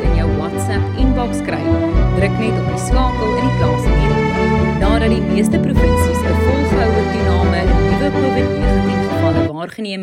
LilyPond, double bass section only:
\new Staff \with { instrumentName = "Double bass section" } { \clef bass \time 4/4 \key g \major \tempo 4 = 126 g,4 g,4 g,4 g,4 | b,,4 b,,4 b,,4 b,,4 | d,4 d,4 d,4 d,4 | e,4 e,4 e,4 e,4 |
g,4 g,4 g,4 g,4 | }